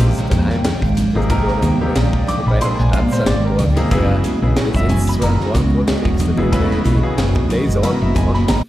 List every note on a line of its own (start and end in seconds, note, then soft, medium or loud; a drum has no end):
0.00 0.14 A#1 loud
0.00 0.98 C3 medium
0.00 3.87 D#3 medium
0.00 0.98 F3 medium
0.00 8.63 G#3 medium
0.00 0.98 A#3 medium
0.00 3.87 A#3 medium
0.00 1.27 C4 medium
0.00 0.98 D#4 medium
0.00 0.98 G4 medium
0.00 3.87 G5 medium
0.17 muted fretless electric bass stroke soft
0.17 snare soft
0.31 0.59 F2 medium
0.31 kick medium
0.31 snare soft
0.31 hi-hat pedal medium
0.31 ride medium
0.31 high conga medium
0.50 snare soft
0.64 snare loud
0.64 hi-hat pedal medium
0.64 ride medium
0.82 1.10 G#1 medium
0.82 kick medium
0.97 hi-hat pedal medium
0.97 ride medium
0.97 low conga medium
1.15 1.54 G#1 medium
1.15 1.28 C3 medium
1.15 1.28 F3 medium
1.15 1.28 A#3 medium
1.15 1.28 D#4 medium
1.15 1.28 G#4 medium
1.30 1.73 C3 loud
1.30 1.73 F3 loud
1.30 1.73 A#3 loud
1.30 1.73 D#4 loud
1.30 1.73 A#4 loud
1.30 3.89 D5 medium
1.30 kick loud
1.30 hi-hat pedal medium
1.30 ride medium
1.48 snare soft
1.62 1.77 D#2 medium
1.62 hi-hat pedal medium
1.62 ride medium
1.62 high conga medium
1.81 2.51 C3 medium
1.81 2.51 F3 medium
1.81 2.51 A#3 medium
1.81 2.51 D#4 medium
1.81 2.51 G4 medium
1.81 muted fretless electric bass stroke soft
1.95 2.10 A#1 medium
1.95 snare loud
1.95 hi-hat pedal medium
1.95 ride medium
2.13 kick medium
2.27 2.45 D6 loud
2.27 muted fretless electric bass stroke soft
2.27 hi-hat pedal medium
2.27 ride medium
2.27 low conga medium
2.46 2.58 A#1 medium
2.46 2.61 B5 medium
2.61 3.60 C3 medium
2.61 3.60 F3 medium
2.61 3.60 A#3 medium
2.61 3.60 D#4 medium
2.61 3.60 G#4 medium
2.61 2.78 C6 loud
2.61 hi-hat pedal medium
2.61 ride medium
2.79 3.06 A#1 medium
2.79 2.93 G#5 medium
2.93 3.11 F5 medium
2.93 kick medium
2.93 hi-hat pedal medium
2.93 ride medium
2.93 high conga medium
3.12 3.26 C5 medium
3.12 snare soft
3.26 3.60 G#1 loud
3.26 3.44 D5 loud
3.26 snare loud
3.26 hi-hat pedal medium
3.26 ride medium
3.45 3.53 A#4 medium
3.58 3.73 D2 medium
3.58 hi-hat pedal medium
3.58 ride medium
3.58 low conga medium
3.76 3.89 C3 medium
3.76 3.89 F3 medium
3.76 3.89 A#3 medium
3.76 3.89 D#4 medium
3.76 3.89 G#4 medium
3.76 ride medium
3.76 high conga medium
3.91 4.18 F#1 medium
3.91 4.35 C#3 loud
3.91 8.63 E3 medium
3.91 4.35 F#3 loud
3.91 4.35 B3 loud
3.91 8.63 B3 medium
3.91 4.35 E4 loud
3.91 8.63 F#4 loud
3.91 4.35 G#4 loud
3.91 8.63 D#5 medium
3.91 kick loud
3.91 hi-hat pedal medium
3.91 ride medium
4.24 hi-hat pedal medium
4.24 ride medium
4.24 high conga medium
4.42 4.54 A#1 medium
4.42 5.12 C#3 medium
4.42 5.12 F#3 medium
4.42 5.12 B3 medium
4.42 5.12 E4 medium
4.42 5.13 G#4 medium
4.56 muted fretless electric bass stroke soft
4.56 snare loud
4.56 hi-hat pedal medium
4.56 ride medium
4.75 5.14 F#1 medium
4.75 4.90 E5 medium
4.75 kick medium
4.89 5.07 G#5 medium
4.89 hi-hat pedal medium
4.89 ride medium
4.89 low conga medium
5.07 5.23 B5 medium
5.07 ride medium
5.21 5.37 F#1 loud
5.21 6.21 C#3 medium
5.21 6.21 F#3 medium
5.21 6.21 B3 medium
5.21 6.21 E4 medium
5.21 6.21 A#4 medium
5.21 6.17 A#5 medium
5.21 hi-hat pedal medium
5.21 ride medium
5.41 snare soft
5.54 5.82 C#2 medium
5.54 kick medium
5.54 snare soft
5.54 hi-hat pedal medium
5.54 ride medium
5.54 high conga medium
5.88 snare loud
5.88 hi-hat pedal medium
5.88 ride medium
6.05 6.32 E1 medium
6.05 kick medium
6.20 hi-hat pedal medium
6.20 ride medium
6.20 low conga medium
6.37 6.77 E1 medium
6.37 6.51 C#3 medium
6.37 6.51 F#3 medium
6.37 6.51 B3 medium
6.37 6.51 E4 medium
6.37 6.51 G#4 medium
6.37 high conga medium
6.52 6.96 C#3 loud
6.52 6.96 F#3 loud
6.52 6.96 B3 loud
6.52 6.96 E4 loud
6.52 6.96 B4 loud
6.52 kick loud
6.52 hi-hat pedal medium
6.52 ride medium
6.71 snare soft
6.85 7.00 B1 medium
6.85 hi-hat pedal medium
6.85 ride medium
6.85 high conga medium
7.03 7.73 C#3 medium
7.03 7.73 F#3 medium
7.03 7.73 B3 medium
7.03 7.73 E4 medium
7.03 7.73 G#4 medium
7.03 muted fretless electric bass stroke soft
7.18 7.33 F#1 medium
7.18 snare loud
7.18 hi-hat pedal medium
7.18 ride medium
7.35 kick medium
7.35 high conga medium
7.50 muted fretless electric bass stroke soft
7.50 hi-hat pedal medium
7.50 ride medium
7.50 low conga medium
7.68 7.81 F#1 medium
7.83 8.63 C#3 medium
7.83 8.63 F#3 medium
7.83 8.63 B3 medium
7.83 8.63 E4 medium
7.83 8.63 A#4 medium
7.83 8.01 B5 medium
7.83 hi-hat pedal medium
7.83 ride medium
7.83 low conga medium
8.02 8.14 F#1 medium
8.02 8.16 E5 medium
8.15 8.45 F#1 medium
8.15 8.34 G#5 medium
8.15 kick medium
8.15 hi-hat pedal medium
8.15 ride medium
8.15 high conga medium
8.34 8.49 B5 loud
8.34 snare soft
8.48 8.63 G#1 medium
8.48 8.63 A#5 medium
8.48 snare loud
8.48 hi-hat pedal medium
8.48 ride medium